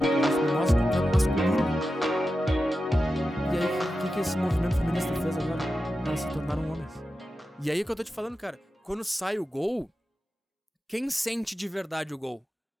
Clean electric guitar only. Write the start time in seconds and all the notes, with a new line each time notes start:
0.02 D#4 F#4 A#4 C#5
0.47 muted clean electric guitar stroke
0.68 muted clean electric guitar stroke
1.37 D#4 F#4 A#4 C5
1.82 muted clean electric guitar stroke
2.02 D#4 F#4 A#4 C#5
2.47 D#4 F#4 A#4 C#5
2.91 muted clean electric guitar stroke
3.16 muted clean electric guitar stroke
3.60 D#4 F4 F#4 C5
4.06 muted clean electric guitar stroke
4.26 muted clean electric guitar stroke
4.94 D#4 F4 F#4 C#5
5.40 muted clean electric guitar stroke
5.60 D#4 F4 F#4 G#4
6.05 D#4 F4 F#4 C#5
6.50 muted clean electric guitar stroke
6.74 muted clean electric guitar stroke
7.19 C#4 G#4 A#4 D#5
7.63 muted clean electric guitar stroke
7.84 muted clean electric guitar stroke
8.53 C#4 G#4 A#4 C5
8.74 A#5
8.98 muted clean electric guitar stroke
9.18 C#4 G#4 A#4 C#5 G#5
9.43 F5
9.63 C#4 G#4 A#4 C5 C#5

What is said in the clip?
proteger, isso me mostra que tu é masculino. E aí, o que, que esse movimento feminista fez agora? Elas se tornaram homens. E aí que eu tô te falando, cara, quando sai o gol, quem sente de verdade o gol?